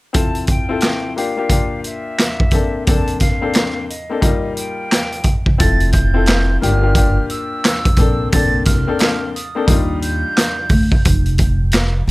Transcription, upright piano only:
0.13 0.64 C4 medium
0.13 0.64 E4 medium
0.13 0.65 F4 medium
0.13 0.65 A4 medium
0.69 1.13 C4 medium
0.69 1.13 E4 medium
0.69 1.14 F4 medium
0.69 1.14 A4 loud
1.16 1.35 A#3 medium
1.16 1.36 D4 medium
1.16 1.36 F4 medium
1.16 1.37 G4 loud
1.36 1.48 A#3 medium
1.36 1.49 D4 medium
1.36 1.49 F4 medium
1.36 1.50 G4 medium
1.50 2.51 A#3 medium
1.50 2.52 D4 medium
1.50 2.53 F4 medium
1.50 2.54 G4 medium
2.52 2.85 A#3 medium
2.52 2.85 C4 medium
2.52 2.85 D4 medium
2.52 2.86 A4 loud
2.87 3.37 A#3 medium
2.87 3.38 C4 medium
2.87 3.38 D4 medium
2.87 3.38 A4 loud
3.41 3.86 A#3 medium
3.41 3.86 C4 medium
3.41 3.86 D4 medium
3.41 3.87 A4 loud
4.10 4.20 A#3 medium
4.10 4.27 C4 medium
4.10 4.27 D4 medium
4.10 4.28 A4 loud
4.21 5.19 G3 loud
4.21 5.19 A#3 medium
4.21 5.19 D#4 medium
4.21 5.19 F4 loud
5.58 6.09 C4 medium
5.58 6.10 E4 medium
5.58 6.10 F4 medium
5.58 6.10 A4 loud
6.14 6.58 C4 loud
6.14 6.59 E4 medium
6.14 6.59 F4 medium
6.14 6.59 A4 loud
6.61 6.80 A#3 loud
6.61 6.81 D4 medium
6.61 6.81 F4 medium
6.61 6.82 G4 loud
6.82 6.93 A#3 medium
6.82 6.94 D4 medium
6.82 6.95 F4 medium
6.82 6.95 G4 loud
6.95 7.96 A#3 medium
6.95 7.98 D4 medium
6.95 7.99 F4 medium
6.95 7.99 G4 loud
7.98 8.30 A#3 medium
7.98 8.31 C4 medium
7.98 8.31 D4 medium
7.98 8.31 A4 loud
8.33 8.83 A#3 medium
8.33 8.83 C4 medium
8.33 8.84 D4 medium
8.33 8.84 A4 loud
8.87 9.31 A#3 medium
8.87 9.32 C4 medium
8.87 9.32 D4 medium
8.87 9.32 A4 loud
9.55 9.72 A#3 medium
9.55 9.72 C4 medium
9.55 9.66 D4 medium
9.55 9.73 A4 loud
9.67 10.64 G3 loud
9.67 10.64 D4 medium
9.67 10.65 D#4 medium
9.67 10.65 F4 loud

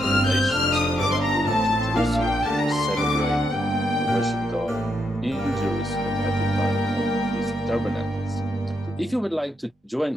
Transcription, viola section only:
0.00 0.49 C4 medium
0.51 1.48 D4 medium
1.47 1.70 C4 medium
1.72 1.95 C4 medium
1.96 2.44 D4 medium
2.45 2.96 D4 medium
2.97 3.51 C4 medium
3.51 5.05 A#3 medium
5.31 8.82 A#3 medium

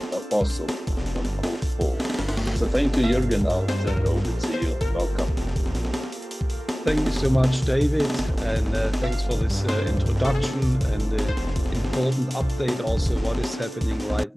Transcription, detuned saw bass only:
0.87 1.23 F1 medium
1.25 1.42 G1 loud
2.19 2.55 G1 loud
2.56 3.48 G1 loud
3.50 4.23 G2 loud
4.25 4.42 A#1 loud
4.81 5.27 G1 medium
5.37 5.73 F1 loud
5.75 5.92 A#1 loud
6.87 7.23 F1 medium
7.25 7.42 A#1 loud
8.19 8.55 G1 loud
8.56 9.48 G1 loud
9.50 10.23 G2 loud
10.25 10.42 G1 loud
10.81 11.27 G1 medium
11.37 11.73 F1 loud
11.75 11.92 G1 loud
12.87 13.23 F1 medium
13.25 13.42 G1 loud
14.10 14.24 C2 medium

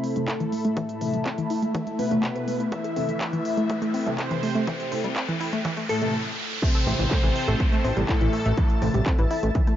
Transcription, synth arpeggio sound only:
0.04 0.10 C4 medium
0.16 0.20 G3 medium
0.28 0.32 E4 medium
0.41 0.47 E3 loud
0.53 0.59 A3 medium
0.65 0.74 A3 loud
0.77 0.81 E3 loud
1.01 1.08 C4 medium
1.14 1.17 G3 medium
1.26 1.35 C4 medium
1.38 1.44 E3 loud
1.50 1.57 E4 medium
1.63 1.69 A3 medium
1.75 1.78 E3 loud
1.87 1.93 A3 medium
1.99 2.05 C4 medium
2.23 2.33 A3 medium
2.36 2.42 C5 medium
2.48 2.54 A3 medium
2.60 2.66 E4 medium
2.72 2.78 A3 medium
2.84 2.91 A4 medium
2.96 3.03 C4 medium
3.09 3.15 E3 medium
3.21 3.25 A3 medium
3.33 3.39 E3 loud
3.58 3.67 A3 loud
3.70 3.76 A3 medium
3.82 3.86 A3 loud
3.94 4.00 C4 medium
4.06 4.10 G3 medium
4.18 4.22 E4 medium
4.31 4.37 E3 loud
4.43 4.49 A3 medium
4.55 4.65 A3 loud
4.67 4.71 E3 loud
4.92 4.98 C4 medium
5.04 5.08 G3 medium
5.16 5.26 C4 medium
5.28 5.35 E3 loud
5.40 5.47 E4 medium
5.53 5.59 A3 medium
5.65 5.69 E3 loud
5.77 5.83 A3 medium
5.89 5.96 A4 loud
6.62 6.69 A3 medium
6.62 6.69 A4 medium
6.75 6.81 A4 medium
6.75 6.81 A5 medium
6.87 6.93 C4 medium
6.87 6.93 C5 medium
6.99 7.05 E3 medium
6.99 7.05 E4 medium
7.11 7.15 A3 medium
7.11 7.15 A4 medium
7.24 7.30 E3 loud
7.24 7.30 E4 medium
7.48 7.57 A3 loud
7.48 7.57 A4 medium
7.60 7.66 A3 medium
7.60 7.66 A4 medium
7.72 7.76 A3 loud
7.72 7.76 A4 medium
7.84 7.91 C4 medium
7.84 7.91 C5 medium
7.97 8.00 G3 medium
7.97 8.00 G4 medium
8.09 8.13 E4 medium
8.09 8.13 E5 medium
8.21 8.27 E3 loud
8.21 8.27 E4 medium
8.33 8.40 A3 medium
8.33 8.40 A4 medium
8.46 8.55 A3 loud
8.46 8.55 A4 medium
8.58 8.61 E3 loud
8.58 8.61 E4 medium
8.82 8.88 C4 medium
8.82 8.88 C5 medium
8.94 8.98 G3 medium
8.94 8.98 G4 medium
9.06 9.16 C4 medium
9.06 9.16 C5 medium
9.19 9.25 E3 loud
9.19 9.25 E4 medium
9.31 9.37 E4 medium
9.31 9.37 E5 medium
9.43 9.49 A3 medium
9.43 9.49 A4 medium
9.55 9.59 E3 loud
9.55 9.59 E4 medium
9.68 9.74 A3 medium
9.68 9.74 A4 medium

